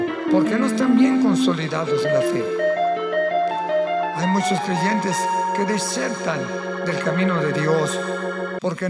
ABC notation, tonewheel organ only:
X:1
M:12/8
L:1/8
Q:3/8=56
K:Fphr
V:1 name="Tonewheel organ"
[=EG=GBd] [F,_E_G=Ac]8- [F,EGAc]3 | [=G,_G=A_c=d] [_G,F_AB_d]8- [G,FABd]3 |]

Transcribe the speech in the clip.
porque no están bien consolidados en la fe. Hay muchos creyentes que desertan del camino de Dios porque